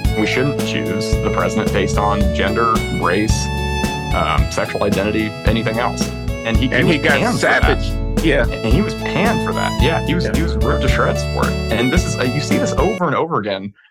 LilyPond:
<<
  \new Staff \with { instrumentName = "Fiddle" } { \time 4/4 \key a \major \tempo 4 = 111 fis''8 e''8 cis''2~ cis''8 d''8~ | d''8 e''8 fis''8 gis''8 a''4. fis''8 | e''8 gis''8 e''2~ e''8 cis''8~ | cis''8 e''8 e''8 fis''8 e''8 r4 e''8~ |
e''8 a''8 a''8 b''8 a''8 r4 d''8~ | d''8 e''8 e''8 fis''8 e''4 d''8 cis''8 | }
  \new Staff \with { instrumentName = "Steel-string acoustic guitar" } { \time 4/4 \key a \major << { <a e' a'>8 a'8 a8 e'4 a'4. | <a d' fis'>8 fis'8 a8 d'4 fis'4. | <e' gis'>8 gis'8 e'8 gis'4 gis'4. | <cis' e' a'>8 a'8 cis'8 e'4 a'4. |
<a e' a'>8 a'8 a8 e'4 a'4. | <a d' fis'>8 fis'8 a8 d'4 fis'4. | } \\ { <a, e>4 e4 a,4 e4 | r4 fis4 a,4 cis8 d8 | e4 b4 b,4 b4 | a,4 e4 a,4 e4 |
a,4 e4 a,4 b,8 cis8 | d4 fis4 a,4 fis4 | } >> }
  \new Staff \with { instrumentName = "Upright bass" } { \clef bass \time 4/4 \key a \major a,,2 b,,4 cis,4 | d,4 b,,4 cis,4 d,4 | e,2 b,,2 | a,,2 e,,2 |
a,,4 a,,4 b,,4 cis,4 | d,2 a,,2 | }
  \new DrumStaff \with { instrumentName = "Drums" } \drummode { \time 4/4 <hh bd>8 hh8 <hh sn>8 hh8 <hh bd>8 hh8 <hh sn>8 <hh bd>8 | <hh bd>8 hh8 <hh sn>8 hh8 <hh bd>8 hh8 <hh sn>8 <hh bd>8 | <hh bd>8 hh8 <hh sn>8 hh8 <hh bd>8 hh8 <hh sn>8 <hh bd>8 | <hh bd>8 hh8 <hh sn>8 hh8 <hh bd>8 hh8 <hh sn>8 <hh bd>8 |
<hh bd>8 hh8 <hh sn>8 hh8 <hh bd>8 hh8 <hh sn>8 <hh bd>8 | <hh bd>8 hh8 <hh sn>8 hh8 <hh bd>8 hh8 <hh sn>8 <hh bd>8 | }
>>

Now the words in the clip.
We shouldn't choose the president based on gender, race, um, sexual identity, anything else. And he, and he, he got savage. Yeah. And he was panned for that. Yeah. He was, yeah. he was ripped to shreds for it. And this is, uh, you see this over and over again